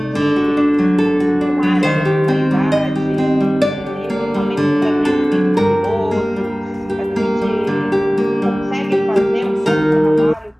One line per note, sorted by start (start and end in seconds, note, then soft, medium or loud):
0.00 0.11 C3 medium
0.00 0.15 A3 soft
0.00 0.15 D#4 soft
0.00 0.15 A4 soft
0.00 0.53 D5 medium
0.15 1.81 D3 medium
0.36 1.19 F#4 soft
0.57 1.40 D4 soft
0.79 1.62 F#3 soft
0.98 1.81 A4 medium
1.20 1.85 F#4 medium
1.41 1.85 D4 soft
1.63 1.84 F#3 soft
1.83 3.59 D#3 medium
1.83 2.69 C5 medium
2.05 2.94 G4 soft
2.28 3.17 C4 soft
2.51 3.39 G3 soft
2.72 3.59 D#5 medium
2.96 3.63 G4 soft
3.18 3.64 C4 soft
3.40 3.64 G3 soft
3.62 4.55 D3 medium
3.62 5.03 D5 medium
3.86 4.58 G4 soft
4.10 4.57 A#3 medium
4.34 4.59 G3 soft
4.57 5.55 D3 medium
4.82 5.59 F#4 medium
5.05 5.58 C4 soft
5.05 5.56 A4 medium
5.32 5.58 F#3 soft
5.57 7.64 G2 medium
5.57 8.64 A#4 medium
5.84 6.88 G4 soft
6.11 7.15 A#3 soft
6.36 7.40 G3 soft
6.90 7.91 G4 soft
7.16 8.16 A#3 soft
7.41 8.41 G3 soft
7.67 9.17 D3 soft
7.92 8.91 G4 soft
8.18 9.16 A#3 soft
8.42 9.41 G3 soft
8.92 9.15 G4 soft
9.16 9.64 A#3 soft
9.16 9.64 G4 soft
9.42 9.67 G3 soft
9.66 10.34 D#3 medium
9.66 10.34 D#4 medium
9.66 10.34 A#4 medium
9.92 10.34 G3 soft
10.17 10.34 A#3 soft